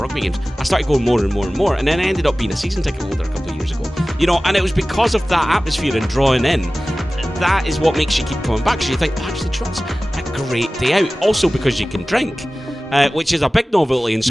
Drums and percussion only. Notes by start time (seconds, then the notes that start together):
0.10 shaker
0.22 kick, shaker
0.34 percussion blips, shaker
0.46 shaker
0.58 shaker
0.70 kick, shaker
0.82 shaker
0.94 shaker
1.06 shaker
1.18 kick, shaker
1.31 shaker
1.43 percussion blips, shaker
1.55 shaker
1.67 kick, shaker
1.79 shaker
1.91 shaker
2.03 shaker
2.15 kick, shaker
2.27 shaker
2.39 shaker
2.52 shaker
2.63 kick, shaker
2.76 shaker
2.88 shaker
3.00 shaker
3.12 kick, shaker
3.24 shaker
3.36 shaker
3.48 shaker
3.60 kick, shaker
3.73 shaker
3.84 closed hi-hat, shaker
3.97 shaker
4.09 kick, clap, shaker
4.21 percussion blips, shaker
4.33 closed hi-hat, shaker
4.45 shaker
4.57 kick, shaker
4.69 shaker
4.81 closed hi-hat, shaker
4.94 shaker
5.05 kick, clap, shaker
5.18 shaker
5.30 closed hi-hat, percussion blips, shaker
5.42 shaker
5.54 kick, shaker
5.66 shaker
5.78 closed hi-hat, shaker
5.90 shaker
6.02 kick, clap, shaker
6.15 shaker
6.26 clap, closed hi-hat, shaker
6.39 shaker
6.51 kick, shaker
6.63 shaker
6.75 closed hi-hat, shaker
6.87 shaker
6.99 kick, clap, shaker
7.11 shaker
7.23 closed hi-hat, shaker
7.36 shaker
7.47 kick, shaker
7.60 shaker
7.72 closed hi-hat, shaker
7.84 shaker
7.96 kick, clap, shaker
8.08 percussion blips, shaker
8.20 closed hi-hat, shaker
8.32 shaker
8.44 kick, shaker
8.56 shaker
8.68 closed hi-hat, shaker
8.81 shaker
8.93 kick, clap, shaker
9.05 shaker
9.17 closed hi-hat, percussion blips, shaker
9.29 shaker
9.41 kick, shaker
9.53 shaker
9.65 closed hi-hat, shaker
9.77 percussion blips, shaker
9.89 kick, clap, shaker
10.02 percussion blips, shaker
10.14 clap, closed hi-hat, shaker
10.26 shaker
10.38 shaker
10.50 shaker
10.62 closed hi-hat, shaker
10.74 shaker
10.86 clap, shaker
10.98 shaker
11.10 closed hi-hat, shaker
11.23 shaker
11.34 crash
11.95 percussion blips
13.04 percussion blips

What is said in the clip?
rugby games. I started going more and more and more, and then I ended up being a season ticket holder a couple of years ago. You know, and it was because of that atmosphere and drawing in. that is what makes you keep coming back because you think, oh, actually, you know, it's a great day out. Also because you can drink. Uh, which is a big novelty in mm-hmm.